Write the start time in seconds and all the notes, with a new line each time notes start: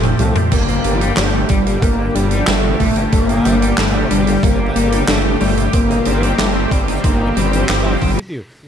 Already playing: F1 F3 A3 C4 G4
0.03 F3, closed hi-hat, mid tom
0.19 C2 F3 G3 A3, closed hi-hat
0.35 A3, closed hi-hat, mid tom
0.52 G1 D3 G3 A#3 G4, kick, closed hi-hat, crash
0.68 A#3, closed hi-hat
0.84 G1 G3 A#3, closed hi-hat
1.01 G3, closed hi-hat
1.17 G1 A3 D4, snare, clap, closed hi-hat
1.34 G3
1.49 G1 G3, kick, closed hi-hat
1.66 A#3, closed hi-hat
1.82 G1 G3 A#3, kick, closed hi-hat
1.99 A#3
2.14 G1 G3 D4, closed hi-hat
2.31 G3, closed hi-hat
2.47 G1 G3 A3 D4, snare, clap, closed hi-hat
2.64 G3
2.80 G1 G3 A3 A#3, kick, open hi-hat
2.96 A#3, closed hi-hat
3.12 G1 G3 A#3 D4, kick, closed hi-hat
3.29 A#3, closed hi-hat
3.45 G1 G3, closed hi-hat
3.62 G3, closed hi-hat
3.78 G1 A3 A#3 D4, snare, clap, closed hi-hat
3.94 G3
4.10 G1 G3 D4, closed hi-hat
4.27 A#3, closed hi-hat
4.43 G1 G3 A#3, kick, closed hi-hat
4.60 A#3
4.76 G1 G3 A#3, closed hi-hat
4.92 G3, closed hi-hat
5.08 G1 A3 D4, snare, clap, closed hi-hat
5.25 G3
5.41 G1 G3 A3, open hi-hat
5.57 A#3, closed hi-hat
5.73 G1 D#3 A#3 C4, kick, closed hi-hat
5.90 D#4, closed hi-hat
6.05 G1 C4 D#4, closed hi-hat
6.23 C4, closed hi-hat
6.38 G1 G3 A3 G4, snare, clap, closed hi-hat
6.55 C4
6.71 G1 G3 C4, kick, closed hi-hat
6.88 D#4, closed hi-hat
7.04 G1 A#3 C4 D#4, kick, closed hi-hat
7.20 D#4
7.36 G1 G3 C4, closed hi-hat
7.53 C4, closed hi-hat
7.69 G1 F3 C4 G4, snare, clap, closed hi-hat
7.86 C4
8.01 G1 G3 C4 D#4, kick, open hi-hat